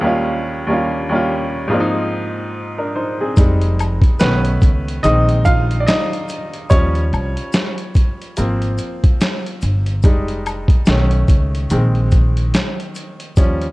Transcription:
Already playing: G#3
0.01 D#2 G3 A#3
0.05 C#4 F4
0.67 D#2 G3 A#3
0.71 C#4 F4
1.09 D#2 G3 A#3
1.14 C#4 F4
1.68 G#2 F3 A#3
1.72 C4 D4
1.80 D#4
2.78 D4 A#4
2.96 D#4 C5
3.20 C4 G#4
3.37 F1 G3 G#3 D#4, kick, closed hi-hat, maracas
3.61 closed hi-hat
3.79 closed hi-hat, high woodblock, maracas
4.02 kick, closed hi-hat
4.19 B1 D#3 A3 B3 C#4 B4, snare, closed hi-hat, maracas
4.45 closed hi-hat
4.62 C#2, kick, closed hi-hat, maracas
4.88 closed hi-hat
5.03 A#1 D#3 G#3 C4 D#4 D#5, closed hi-hat, maracas
5.29 closed hi-hat
5.45 F4 F5, kick, closed hi-hat, maracas
5.71 closed hi-hat
5.80 D5
5.87 D#4 D#5, snare, closed hi-hat, maracas
6.13 closed hi-hat
6.29 closed hi-hat, maracas
6.53 closed hi-hat
6.70 D#2 F3 G3 C#4 C#5, kick, closed hi-hat, maracas
6.95 closed hi-hat
7.13 C2, closed hi-hat, high woodblock, maracas
7.37 closed hi-hat
7.53 snare, closed hi-hat, maracas
7.78 closed hi-hat
7.95 kick, closed hi-hat, maracas
8.22 closed hi-hat
8.37 G#1 F3 A#3 C4, closed hi-hat, maracas
8.62 closed hi-hat
8.78 closed hi-hat, maracas
9.04 kick, closed hi-hat
9.21 snare, closed hi-hat, maracas
9.46 closed hi-hat
9.62 G1, closed hi-hat, maracas
9.86 closed hi-hat
10.03 F1 G3 G#3 D#4, kick, closed hi-hat, maracas
10.28 closed hi-hat
10.46 closed hi-hat, high woodblock, maracas
10.68 kick, closed hi-hat
10.86 B1 D#3 A3 C#4, snare, closed hi-hat, maracas
11.11 closed hi-hat
11.28 C#2, kick, closed hi-hat, maracas
11.55 closed hi-hat
11.70 A#1 D#3 G#3 C4, closed hi-hat, maracas
11.95 closed hi-hat
12.11 kick, closed hi-hat, maracas
12.37 closed hi-hat
12.54 snare, closed hi-hat, maracas
12.80 closed hi-hat
12.95 closed hi-hat, maracas
13.20 closed hi-hat
13.36 D#2 F3 G3 C#4, kick, closed hi-hat, maracas
13.62 closed hi-hat

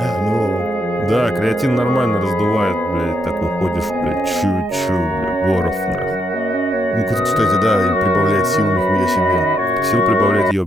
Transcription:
Already playing: F2 F3 G#4 C#5 G#5
0.17 G#3 G#4
0.39 C#4
0.60 G#3 F5
0.80 F3
1.01 C#3
1.20 F3
1.42 G#3 A#4
1.63 C#4
1.83 G#3 C#6
2.04 F3
2.24 F3 G#4 B5
2.45 G#3
2.65 B3 B4
2.86 C#4
3.05 B3 C#5 A#5
3.28 G#3
3.49 F3
3.69 G#3
3.88 B3 D#5 G#5
4.13 C#4
4.32 B3
4.52 G#3
4.70 F#2 C#3 F#4 C#5 A#5
4.92 F#3
5.11 A#3
5.32 C#4
5.53 A#3 B4 F#5
5.73 F#3
5.93 C#3 A#4
6.13 F#3
6.34 A#3 D#5
6.53 C#4
6.73 A#3 C#5
6.92 F#3
7.13 B2 B4 D#6
7.33 D#3
7.54 F#3
7.74 B3
7.93 F#3 A#4 C#6
8.15 D#3
8.35 B2
8.53 D#3
8.75 F#3 B4 B5
8.96 B3
9.16 F#3 D#5
9.38 D#3
9.57 F#2 A#2 F#4 C#5 C#6
9.78 C#3
9.98 F#3 A#4
10.18 A#3
10.38 F#3 D#5 B5

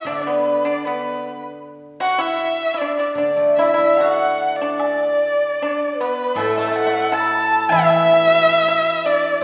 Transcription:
0.05 D3 D4 D5
0.21 D4
0.27 B3 B4
0.65 D4 D5
0.85 B3 B4
2.00 F#4 F#5
2.18 E4 E5
2.74 E4 D5
2.81 D4
2.97 D4 D5
3.15 D3 D4 D5
3.36 A3
3.56 D4 E4 E5
3.62 D5
3.68 E5
3.74 E4
3.96 F#4 A4 F#5
4.04 E5
4.11 F#5
4.56 D5
4.61 D4
4.80 high woodblock
5.62 D4
5.97 B3 B4
6.35 A2 A3 A4, high woodblock
6.57 A3 A4
6.66 A3 A5
6.72 A3 F#5
6.78 A3
6.87 A3
6.93 A3
7.00 A3
7.11 A4 A5
7.20 B5
7.27 A5
7.35 B5
7.45 A5
7.69 E3 E4 E5
7.89 B3, high woodblock
8.08 E4
8.27 F#4
8.46 B4
8.68 E4
8.97 E5
9.04 D4 D5

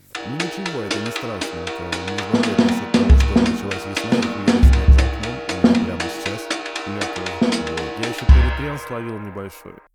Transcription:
0.15 ride
0.40 hi-hat pedal, ride
0.66 ride
0.91 hi-hat pedal, ride
1.06 ride
1.16 ride
1.41 hi-hat pedal, ride
1.67 ride
1.92 hi-hat pedal, ride
2.08 ride
2.18 ride
2.34 snare
2.43 hi-hat pedal, ride
2.58 snare, ride
2.68 ride
2.94 snare, hi-hat pedal, ride
3.10 kick, ride
3.20 ride
3.36 snare
3.46 hi-hat pedal, ride
3.71 ride
3.97 hi-hat pedal, ride
4.12 snare, ride
4.22 ride
4.47 snare, hi-hat pedal, ride
4.63 kick, ride
4.73 ride
4.88 kick
4.98 hi-hat pedal, ride
5.23 ride
5.49 hi-hat pedal, ride
5.64 snare
5.75 ride
6.00 hi-hat pedal, ride
6.26 ride
6.50 hi-hat pedal, ride
6.66 ride
6.76 ride
7.01 hi-hat pedal, ride
7.16 ride
7.26 ride
7.41 snare
7.52 hi-hat pedal, ride
7.67 ride
7.77 ride
8.03 hi-hat pedal, ride
8.18 ride
8.29 kick, crash

